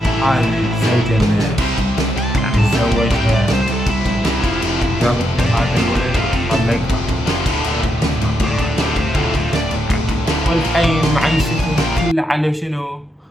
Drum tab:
CC |x-x-----|xxxxxxxx|xxxxxxxx|xxxxxxxx|
SD |----o-oo|--o---o-|--o---o-|--o---o-|
BD |o-----o-|oo--oo-o|oo--oo-o|-o--oo-o|

CC |xxxxxxxx|xxxxxxxx|xxxxxxxx|xxxxxxxx|
SD |--o---o-|--o---o-|--o---o-|--o---o-|
BD |oo--oo-o|-o--oo-o|oo--oo-o|-o--oo-o|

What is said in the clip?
هذه الزوجة اللي يعني تزوجها وجابت له هذا الولد وطلقها. زين ما هذا؟ يعني والحين معيشته كلها على شنو؟